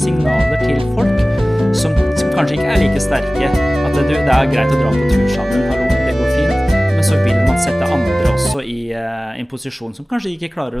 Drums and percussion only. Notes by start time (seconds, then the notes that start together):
0.19 kick, snare
0.39 kick, cross-stick, snare
0.59 snare
0.78 cross-stick, snare
0.98 kick, snare
1.18 kick, snare
1.37 cross-stick, snare
1.57 snare
1.77 kick, snare
1.96 kick, snare
2.16 cross-stick, snare
2.36 snare
2.55 kick, snare
2.75 kick, cross-stick, snare, crash, shaker
2.94 snare, shaker
3.14 snare, shaker
3.34 kick, snare, shaker
3.53 kick, cross-stick, snare, shaker
3.73 snare, shaker
3.93 cross-stick, snare, shaker
4.13 kick, snare, shaker
4.32 kick, snare, shaker
4.51 cross-stick, snare, shaker
4.72 snare, shaker
4.91 kick, snare, shaker
5.11 kick, snare, shaker
5.31 cross-stick, snare, shaker
5.50 snare, shaker
5.70 kick, snare, shaker
5.90 kick, cross-stick, snare, shaker
6.10 snare, shaker
6.29 snare, shaker
6.49 kick, snare, shaker
6.68 kick, cross-stick, snare, shaker
6.88 snare, shaker
7.08 cross-stick, snare, shaker
7.27 kick, snare, shaker
7.47 kick, snare, shaker
7.66 cross-stick, snare, shaker
7.85 snare, shaker
8.05 kick, snare, shaker
8.25 kick, snare, shaker
8.44 cross-stick, snare, shaker